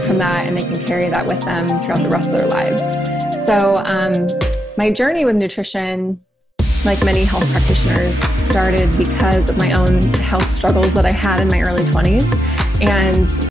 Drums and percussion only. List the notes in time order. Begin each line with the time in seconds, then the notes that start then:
0.05 shaker
0.20 shaker
0.32 shaker
0.47 shaker
0.59 shaker
0.74 shaker
0.87 shaker
1.02 shaker
1.14 shaker
1.29 shaker
1.41 shaker
1.56 shaker
1.68 shaker
1.83 shaker
1.96 shaker
2.10 shaker
2.23 shaker
2.38 shaker
2.50 shaker
2.65 shaker
2.78 shaker
2.93 shaker
3.05 shaker
3.20 shaker
3.32 shaker
3.47 shaker
3.59 shaker
3.74 shaker
3.86 shaker
4.02 shaker
4.14 shaker
4.29 shaker
4.41 kick, snare
6.59 kick, crash, low conga, shaker
6.74 shaker
6.86 low bongo, shaker
7.02 cross-stick, low bongo, shaker
7.13 kick, high bongo, shaker
7.29 shaker
7.41 cross-stick, shaker
7.56 kick, shaker
7.68 kick, low conga, shaker
7.83 mid tom, shaker
7.96 cross-stick, low bongo, low conga, shaker
8.11 shaker
8.23 kick, clap, high bongo, shaker
8.38 shaker
8.50 cross-stick, low bongo, shaker
8.65 shaker
8.77 kick, low conga, shaker
8.93 shaker
9.04 low bongo, shaker
9.20 cross-stick, low bongo, shaker
9.31 kick, high bongo, shaker
9.47 shaker
9.59 shaker
9.74 kick, shaker
9.87 kick, low conga, shaker
10.02 mid tom, shaker
10.14 cross-stick, snare, low bongo, low conga, shaker
10.29 shaker
10.41 kick, clap, high bongo, shaker
10.56 shaker
10.68 low bongo, shaker
10.83 cross-stick, snare, shaker
10.96 kick, low conga, shaker
11.11 shaker
11.23 low bongo, shaker
11.38 cross-stick, low bongo, shaker
11.49 kick, high bongo, shaker
11.65 shaker
11.78 cross-stick, shaker
11.93 kick, shaker
12.05 kick, low conga, shaker
12.20 mid tom, shaker
12.32 cross-stick, low bongo, low conga, shaker
12.47 shaker
12.59 kick, clap, high bongo, shaker
12.74 shaker
12.86 cross-stick, low bongo, shaker
13.01 shaker
13.14 kick, low conga, shaker
13.29 shaker
13.41 low bongo, shaker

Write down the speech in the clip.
from that, and they can carry that with them throughout the rest of their lives. So, um, my journey with nutrition, like many health practitioners, started because of my own health struggles that I had in my early 20s. And